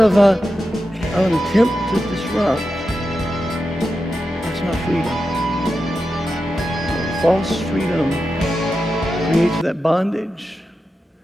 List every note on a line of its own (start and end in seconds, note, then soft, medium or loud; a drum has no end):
0.00 0.37 B3 medium
0.11 0.38 E1 medium
0.11 0.38 E2 medium
0.11 0.39 B2 medium
0.11 snare medium
0.41 0.69 E1 medium
0.41 0.70 E2 medium
0.41 0.70 B2 medium
0.41 snare medium
0.58 snare medium
0.72 0.99 A1 medium
0.72 1.00 E2 medium
0.72 1.00 B2 medium
0.72 snare medium
1.01 1.29 E1 medium
1.01 2.89 E2 medium
1.01 2.25 E3 medium
1.01 2.26 B3 medium
1.01 2.27 D4 medium
1.01 2.28 G#4 medium
1.01 2.29 B4 loud
1.01 kick medium
1.01 crash medium
1.33 1.60 E1 medium
1.33 3.20 G#3 medium
1.33 1.97 B4 medium
1.33 closed hi-hat medium
1.64 2.17 B1 medium
1.64 2.27 D4 medium
1.64 closed hi-hat medium
1.95 3.54 E3 medium
1.95 2.53 D5 medium
1.95 snare loud
1.95 closed hi-hat medium
2.26 2.79 E1 medium
2.26 2.85 E3 medium
2.26 2.87 B3 medium
2.26 2.87 D4 medium
2.26 3.51 D4 medium
2.26 2.88 G#4 medium
2.26 2.89 B4 medium
2.26 closed hi-hat medium
2.56 4.16 E4 medium
2.56 2.85 E5 medium
2.56 closed hi-hat medium
2.86 3.14 E1 medium
2.86 4.75 E2 medium
2.86 4.10 E3 medium
2.86 4.11 B3 medium
2.86 4.12 D4 loud
2.86 4.13 G#4 loud
2.86 4.13 B4 loud
2.86 3.54 E5 medium
2.86 kick loud
2.86 closed hi-hat medium
3.19 3.45 E1 medium
3.19 5.05 G#3 medium
3.19 kick medium
3.19 closed hi-hat medium
3.50 3.77 E1 medium
3.50 4.13 D4 medium
3.50 closed hi-hat medium
3.81 4.07 E1 medium
3.81 5.39 E3 medium
3.81 snare loud
3.81 closed hi-hat medium
4.11 4.38 E1 medium
4.11 4.71 E3 medium
4.11 4.72 B3 medium
4.11 4.73 D4 medium
4.11 5.36 D4 medium
4.11 4.73 G#4 medium
4.11 4.74 B4 medium
4.11 closed hi-hat medium
4.43 4.69 E1 medium
4.43 6.00 E4 medium
4.43 closed hi-hat medium
4.72 4.99 E1 medium
4.72 6.28 E2 medium
4.72 5.95 E3 medium
4.72 5.96 B3 medium
4.72 5.95 D4 loud
4.72 5.95 G#4 medium
4.72 5.99 B4 loud
4.72 kick loud
4.72 closed hi-hat medium
5.04 5.31 E1 medium
5.04 6.59 G#3 medium
5.04 5.69 B4 medium
5.04 closed hi-hat medium
5.35 5.86 B1 medium
5.35 5.96 D4 medium
5.35 closed hi-hat medium
5.66 7.20 E3 medium
5.66 6.24 D5 medium
5.66 snare loud
5.66 closed hi-hat medium
5.96 6.48 E1 medium
5.96 6.57 E3 medium
5.96 6.58 B3 medium
5.96 6.56 D4 medium
5.96 7.18 D4 medium
5.96 6.57 G#4 medium
5.96 6.60 B4 medium
5.96 closed hi-hat medium
6.27 7.80 E4 medium
6.27 6.36 F#5 medium
6.27 closed hi-hat medium
6.57 6.84 E1 medium
6.57 8.11 E2 medium
6.57 7.77 E3 loud
6.57 7.78 B3 loud
6.57 7.79 D4 medium
6.57 7.79 G#4 loud
6.57 7.80 B4 medium
6.57 7.23 G#5 medium
6.57 kick medium
6.57 closed hi-hat medium
6.88 7.14 E1 medium
6.88 8.42 G#3 medium
6.88 kick medium
6.88 closed hi-hat medium
7.18 7.44 E1 medium
7.18 7.79 D4 medium
7.18 closed hi-hat medium
7.48 7.74 E1 medium
7.48 8.42 E3 medium
7.48 snare loud
7.48 closed hi-hat medium
7.78 8.05 E1 medium
7.78 8.38 E3 medium
7.78 8.39 B3 medium
7.78 8.42 D4 medium
7.78 8.39 D4 medium
7.78 8.40 G#4 medium
7.78 8.40 B4 medium
7.78 closed hi-hat medium
8.10 8.36 E1 medium
8.10 8.42 E4 medium
8.10 closed hi-hat medium
8.39 8.64 A1 loud
8.39 8.69 A2 loud
8.39 8.70 E3 loud
8.39 8.70 A3 loud
8.39 8.71 C#4 loud
8.39 8.71 E4 loud
8.39 kick loud
8.39 crash loud
8.43 8.74 C#4 medium
8.70 8.95 A1 medium
8.70 8.99 A2 medium
8.70 9.00 E3 medium
8.70 9.01 A3 medium
8.70 9.01 C#4 medium
8.70 9.03 E4 medium
8.70 9.02 E4 loud
8.70 ride medium
9.01 9.25 A1 medium
9.01 9.30 A2 medium
9.01 9.31 E3 medium
9.01 9.31 A3 medium
9.01 9.31 C#4 medium
9.01 9.31 E4 loud
9.01 9.32 F#4 medium
9.01 kick medium
9.01 ride medium
9.31 9.54 A1 medium
9.31 9.61 A2 loud
9.31 9.61 E3 loud
9.31 9.61 A3 loud
9.31 9.61 C#4 loud
9.31 9.61 E4 loud
9.31 9.61 E4 medium
9.31 snare loud
9.31 ride loud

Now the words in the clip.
of a, an attempt to disrupt. That's not freedom. No, false freedom creates that bondage.